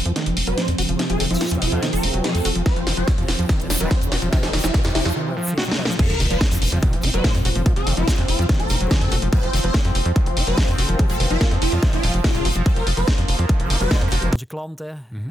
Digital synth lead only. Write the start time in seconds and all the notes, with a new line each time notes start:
0.47 C5
1.10 A4
1.30 F4
1.62 F4
1.93 A#4
2.24 A4
2.66 C5
2.97 C#5
3.80 C5
4.43 A#4
4.64 F4
4.95 F4
5.99 A#4
6.31 C5
7.14 C5
7.76 A4
7.97 F4
8.28 F4
8.60 A#4
8.91 A4
9.33 C5
9.64 C#5
10.47 C5
11.10 A#4
11.31 F4
11.62 F4
11.93 F4
12.24 F4
12.66 A#4
12.97 C5
13.80 C5